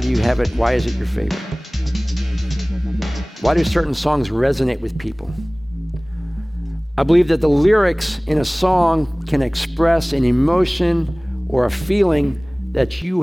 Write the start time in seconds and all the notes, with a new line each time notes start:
Already playing: B1
0.02 closed hi-hat, ride
0.15 snare, shaker
0.23 kick, open hi-hat, high conga
0.45 B1, kick, closed hi-hat, ride
0.66 closed hi-hat
0.79 closed hi-hat, low conga
0.88 closed hi-hat, ride
1.23 high conga
1.31 snare, closed hi-hat, ride
1.52 low conga
1.65 closed hi-hat
1.73 B1, closed hi-hat, ride
1.85 low conga, shaker
1.95 open hi-hat, high conga
2.08 shaker
2.17 closed hi-hat, ride
2.38 B1, closed hi-hat
2.51 closed hi-hat, low conga, shaker
2.59 closed hi-hat, ride
2.94 high conga
3.02 snare, closed hi-hat, ride
3.15 shaker
3.36 closed hi-hat
3.45 B1, closed hi-hat, ride, low conga
3.58 snare, shaker
3.66 kick, open hi-hat, high conga
3.88 A1, crash
4.22 low conga
4.65 high conga
4.95 low conga
5.28 low conga
5.37 open hi-hat, high conga
5.94 low conga
6.37 high conga
7.09 open hi-hat, high conga
7.64 low conga
8.08 high conga
8.38 low conga
8.72 low conga
8.80 open hi-hat, high conga
9.36 low conga
9.79 high conga
10.52 open hi-hat, high conga
10.74 B1
11.08 low conga
11.51 high conga
11.81 low conga
12.14 low conga
12.23 open hi-hat, high conga
12.80 low conga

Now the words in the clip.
do you have it? Why is it your favorite? Why do certain songs resonate with people? I believe that the lyrics in a song can express an emotion or a feeling that you